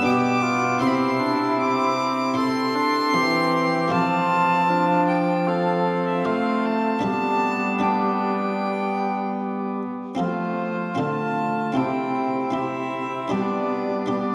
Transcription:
0.00 0.81 B2 medium
0.00 0.83 B3 medium
0.00 0.78 D4 medium
0.00 0.79 B4 medium
0.05 0.78 B2 medium
0.05 0.44 G4 medium
0.05 0.12 D6 loud
0.11 0.20 E6 medium
0.19 0.79 D6 loud
0.43 0.82 F4 medium
0.79 2.82 C3 medium
0.79 2.83 C3 medium
0.79 1.21 C4 medium
0.79 2.32 E4 medium
0.79 2.39 E4 medium
0.79 2.32 C5 medium
0.79 0.89 C6 loud
0.87 0.97 B5 medium
0.95 1.59 C6 loud
1.19 1.60 D4 medium
1.58 2.35 C4 medium
1.58 2.35 D6 loud
2.34 2.76 C4 medium
2.34 3.86 E4 soft
2.34 3.17 A4 medium
2.34 3.87 C5 soft
2.34 3.88 C6 loud
2.75 3.15 D4 medium
3.13 3.87 E3 medium
3.13 3.93 E3 medium
3.13 3.91 C4 medium
3.13 3.93 G4 medium
3.88 6.27 F3 medium
3.88 6.21 F3 medium
3.88 6.24 A3 medium
3.88 4.71 C4 medium
3.88 6.99 F4 medium
3.88 4.69 F4 medium
3.88 6.99 C5 medium
3.92 5.06 A5 loud
4.69 5.49 D4 medium
4.69 5.49 F4 medium
5.08 5.50 G5 medium
5.48 7.04 C4 medium
5.48 6.28 A4 medium
5.48 6.06 F5 medium
6.08 6.26 E5 medium
6.25 7.00 A3 medium
6.25 7.04 A3 medium
6.25 6.77 F4 medium
6.25 6.67 F5 medium
6.65 7.04 A5 medium
6.99 9.82 G3 medium
6.99 7.78 B3 soft
6.99 7.79 D4 medium
6.99 7.79 B4 medium
7.04 9.83 G3 medium
7.04 9.95 B3 medium
7.04 9.82 D4 medium
7.04 7.84 A5 loud
7.79 10.13 B3 soft
7.79 10.13 D4 soft
7.79 10.14 B4 soft
7.79 9.79 G5 medium
10.15 10.93 A3 medium
10.15 10.93 C4 soft
10.15 10.94 F4 soft
10.15 10.95 A4 soft
10.19 10.94 F3 soft
10.19 11.00 F3 medium
10.19 10.94 F4 medium
10.19 11.01 C5 medium
10.95 11.77 D3 medium
10.95 11.72 D3 soft
10.95 11.74 A3 medium
10.95 11.71 C4 soft
10.95 11.73 F4 soft
10.95 11.77 F4 soft
10.95 11.73 A4 soft
11.00 11.78 A5 medium
11.72 13.33 C3 medium
11.72 12.49 C4 soft
11.72 12.52 C4 medium
11.72 12.50 E4 soft
11.72 12.52 E4 medium
11.72 12.51 G4 soft
11.77 13.28 C3 soft
11.77 12.54 G5 medium
12.51 13.28 C4 soft
12.51 13.33 C4 soft
12.51 13.28 E4 soft
12.51 13.34 E4 medium
12.51 13.29 G4 soft
12.51 13.34 E5 medium
13.28 14.34 G3 soft
13.28 14.05 B3 soft
13.28 14.09 B3 medium
13.28 14.06 D4 soft
13.28 14.06 G4 soft
13.32 14.34 G3 medium
13.32 14.09 D4 medium
13.32 14.09 D5 medium
14.06 14.34 B3 soft
14.06 14.34 B3 medium
14.06 14.34 D4 soft
14.06 14.34 G4 soft
14.10 14.34 D5 medium

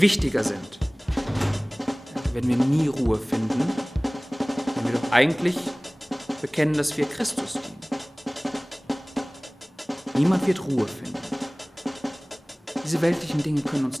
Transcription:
0.09 closed hi-hat medium
0.19 kick loud
0.27 closed hi-hat medium
0.37 snare medium
0.45 snare loud
0.45 closed hi-hat medium
0.54 snare medium
0.63 closed hi-hat medium
0.72 closed hi-hat soft
0.81 kick loud
0.81 closed hi-hat medium
0.99 closed hi-hat medium
1.08 kick medium
1.17 snare loud
1.17 closed hi-hat medium
1.25 snare medium
1.35 closed hi-hat medium
1.44 snare soft
1.53 closed hi-hat medium
1.71 closed hi-hat medium
1.79 snare soft
1.88 snare loud
1.88 closed hi-hat medium
2.06 closed hi-hat medium
2.16 snare medium
2.24 kick loud
2.24 closed hi-hat medium
2.43 closed hi-hat medium
2.51 snare soft
2.60 snare loud
2.60 closed hi-hat medium
2.70 snare medium
2.78 snare soft
2.78 closed hi-hat medium
2.96 closed hi-hat medium
3.06 kick medium
3.14 closed hi-hat medium
3.32 snare loud
3.32 closed hi-hat medium
3.41 snare medium
3.50 snare loud
3.50 closed hi-hat medium
3.60 snare loud
3.60 closed hi-hat medium
3.68 snare medium
3.68 closed hi-hat medium
3.77 snare loud
3.77 closed hi-hat medium
3.86 closed hi-hat medium
3.96 kick medium
4.04 snare loud
4.04 closed hi-hat medium
4.14 snare medium
4.22 closed hi-hat medium
4.32 snare soft
4.40 snare loud
4.40 closed hi-hat medium
4.49 snare loud
4.49 closed hi-hat medium
4.57 snare loud
4.57 closed hi-hat medium
4.67 snare loud
4.67 closed hi-hat medium
4.76 snare loud
4.76 closed hi-hat medium
4.85 snare loud
4.85 closed hi-hat medium
4.94 snare loud
4.94 closed hi-hat medium
5.03 snare loud
5.03 closed hi-hat medium
5.12 closed hi-hat medium
5.30 closed hi-hat medium
5.39 snare soft
5.48 closed hi-hat medium
5.56 snare medium
5.66 snare medium
5.66 closed hi-hat medium
5.84 closed hi-hat medium
6.01 closed hi-hat medium
6.11 snare soft
6.20 closed hi-hat medium
6.29 snare medium
6.38 closed hi-hat medium
6.47 closed hi-hat soft
6.56 closed hi-hat medium
6.74 closed hi-hat medium
6.91 closed hi-hat medium
7.01 snare medium
7.10 closed hi-hat medium
7.19 snare soft
7.29 closed hi-hat medium
7.38 snare medium
7.46 closed hi-hat medium
7.55 snare soft
7.64 closed hi-hat medium
7.82 closed hi-hat medium
7.92 snare medium
7.99 closed hi-hat medium
8.18 closed hi-hat medium
8.26 snare soft
8.36 closed hi-hat medium
8.45 snare medium
8.54 snare soft
8.54 closed hi-hat medium
8.71 closed hi-hat medium
8.90 snare medium
8.90 closed hi-hat medium
9.07 closed hi-hat medium
9.16 snare medium
9.16 closed hi-hat medium
9.34 closed hi-hat medium
9.43 closed hi-hat medium
9.61 closed hi-hat medium
9.79 closed hi-hat medium
9.89 snare soft
9.98 closed hi-hat medium
10.06 snare soft
10.15 snare medium
10.15 closed hi-hat medium
10.24 snare medium
10.24 closed hi-hat medium
10.33 snare loud
10.33 closed hi-hat medium
10.42 snare loud
10.42 closed hi-hat medium
10.50 closed hi-hat medium
10.70 closed hi-hat medium
10.78 snare medium
10.88 closed hi-hat medium
11.05 closed hi-hat medium
11.14 snare soft
11.23 closed hi-hat medium
11.32 snare soft
11.40 snare soft
11.40 closed hi-hat medium
11.59 closed hi-hat medium
11.77 closed hi-hat medium
11.86 snare medium
11.95 closed hi-hat medium
12.04 snare medium
12.13 closed hi-hat medium
12.21 closed hi-hat soft
12.31 closed hi-hat medium
12.49 closed hi-hat medium
12.67 closed hi-hat medium
12.76 snare soft
12.85 closed hi-hat medium
12.94 snare soft
13.03 closed hi-hat medium
13.12 snare soft
13.21 closed hi-hat medium
13.29 snare soft
13.39 closed hi-hat medium
13.57 closed hi-hat medium
13.65 snare soft
13.75 closed hi-hat medium
13.93 closed hi-hat medium

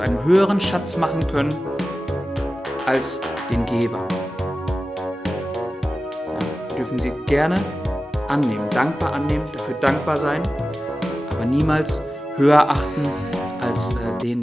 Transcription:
0.00 0.89 B3 medium
0.00 0.89 D#4 medium
0.00 0.89 G#4 medium
0.00 0.89 B4 medium
0.06 0.19 G#2 loud
0.06 kick medium
0.06 closed hi-hat medium
0.35 0.48 G#2 medium
0.35 closed hi-hat medium
0.64 0.77 B2 medium
0.64 snare loud
0.64 closed hi-hat medium
0.64 mid tom medium
0.93 1.31 C#2 loud
0.93 3.48 C#4 medium
0.93 3.48 E4 medium
0.93 3.48 G#4 medium
0.93 3.48 C#5 medium
0.93 closed hi-hat medium
1.22 kick loud
1.22 closed hi-hat medium
1.36 1.49 C#2 medium
1.36 mid tom medium
1.51 closed hi-hat medium
1.65 1.78 C#2 medium
1.79 1.92 C#2 loud
1.79 snare loud
1.79 closed hi-hat medium
2.08 2.21 C#2 loud
2.08 closed hi-hat medium
2.08 mid tom medium
2.37 2.50 C#2 loud
2.37 kick medium
2.37 clap medium
2.37 closed hi-hat medium
2.66 2.79 C#2 medium
2.66 clap medium
2.66 closed hi-hat medium
2.80 clap medium
2.95 3.07 C#2 medium
2.95 clap medium
2.95 closed hi-hat medium
3.23 3.36 D#2 medium
3.23 clap loud
3.23 closed hi-hat medium
3.38 clap medium
3.52 3.65 F#2 loud
3.52 5.79 C#4 medium
3.52 5.79 F#4 medium
3.52 5.79 A#4 medium
3.52 5.79 C#5 medium
3.52 kick loud
3.52 closed hi-hat medium
3.67 3.79 F#2 medium
3.81 closed hi-hat medium
3.96 4.08 F#2 medium
4.10 4.23 F#2 medium
4.10 snare loud
4.10 closed hi-hat medium
4.39 4.52 F#2 medium
4.39 closed hi-hat medium
4.39 mid tom medium
4.68 4.81 F#2 medium
4.68 kick medium
4.68 closed hi-hat medium
4.97 5.09 F#2 medium
4.97 closed hi-hat medium
5.25 5.38 G#2 medium
5.25 snare loud
5.25 closed hi-hat medium
5.25 mid tom medium
5.54 5.67 A#2 medium
5.54 closed hi-hat medium
5.83 5.96 D#2 loud
5.83 8.10 D#4 medium
5.83 8.10 F#4 medium
5.83 8.10 A#4 medium
5.83 8.10 D#5 medium
5.83 kick loud
5.83 closed hi-hat medium
6.12 closed hi-hat medium
6.26 6.39 D#2 medium
6.41 6.53 D#2 loud
6.41 snare loud
6.41 closed hi-hat medium
6.70 6.82 D#2 loud
6.70 closed hi-hat medium
6.98 7.11 D#2 loud
6.98 kick medium
6.98 closed hi-hat medium
7.28 7.40 D#2 loud
7.28 kick medium
7.28 closed hi-hat medium
7.56 7.69 E2 medium
7.56 snare loud
7.56 closed hi-hat medium
7.56 mid tom medium
7.85 7.98 F#2 medium
7.85 kick loud
7.85 closed hi-hat medium
8.14 8.27 G#2 loud
8.14 10.12 D#4 medium
8.14 10.12 G#4 medium
8.14 10.12 B4 medium
8.14 10.12 D#5 medium
8.14 kick loud
8.14 closed hi-hat medium
8.28 8.41 G#2 medium
8.43 closed hi-hat medium
8.57 8.70 G#2 medium
8.72 8.84 G#2 loud
8.72 snare loud
8.72 closed hi-hat medium
9.00 9.13 G#2 loud
9.00 closed hi-hat medium
9.00 mid tom medium
9.29 9.42 G#2 loud
9.29 kick medium
9.29 closed hi-hat medium
9.58 9.71 G#2 medium
9.58 closed hi-hat medium
9.87 10.00 B2 medium
9.87 snare loud
9.87 closed hi-hat medium
9.87 mid tom medium
10.16 10.54 C#2 loud
10.16 12.71 E4 medium
10.16 12.71 G#4 medium
10.16 12.71 C#5 medium
10.16 12.71 E5 medium
10.16 closed hi-hat medium
10.45 kick loud
10.45 closed hi-hat medium
10.59 10.72 C#2 medium
10.59 mid tom medium
10.74 closed hi-hat medium
10.88 11.00 C#2 medium
11.02 11.15 C#2 loud
11.02 snare loud
11.02 closed hi-hat medium
11.31 11.44 C#2 loud
11.31 closed hi-hat medium
11.31 mid tom medium
11.60 11.73 C#2 loud
11.60 kick medium
11.60 closed hi-hat medium
11.60 mid tom medium
11.89 12.02 C#2 medium
11.89 kick medium
11.89 closed hi-hat medium
12.75 12.88 F#2 loud
12.75 14.23 F#3 medium
12.75 14.23 A#3 medium
12.75 14.23 C#4 medium
12.75 14.23 F#4 medium
12.75 14.23 A#4 medium
12.75 14.23 C#5 medium
12.75 kick loud
12.75 closed hi-hat medium
12.75 crash medium
13.04 13.17 F#2 loud
13.04 closed hi-hat medium
13.33 13.46 F#2 loud
13.33 snare loud
13.33 closed hi-hat medium
13.62 13.75 F#2 loud
13.62 closed hi-hat medium
13.76 13.89 F#2 loud
13.76 mid tom medium
13.91 kick medium
13.91 closed hi-hat medium
14.05 14.18 F#2 loud
14.20 14.23 F#2 medium

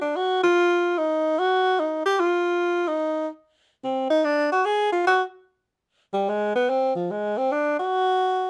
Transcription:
0.01 0.18 D4 medium
0.16 0.42 F#4 medium
0.43 1.00 F4 medium
0.98 1.40 D#4 medium
1.39 1.81 F#4 loud
1.80 2.05 D#4 medium
2.06 2.21 G4 loud
2.20 2.89 F4 medium
2.87 3.27 D#4 medium
3.84 4.08 C4 medium
4.10 4.26 D#4 loud
4.25 4.50 D4 medium
4.52 4.67 F#4 medium
4.65 4.91 G#4 medium
4.92 5.04 F4 medium
5.07 5.22 F#4 medium
6.14 6.30 G3 medium
6.29 6.55 G#3 medium
6.55 6.71 B3 medium
6.70 6.95 C4 medium
6.95 7.13 F3 medium
7.11 7.39 G#3 medium
7.38 7.54 C4 medium
7.52 7.77 D4 medium
7.79 8.50 F#4 medium

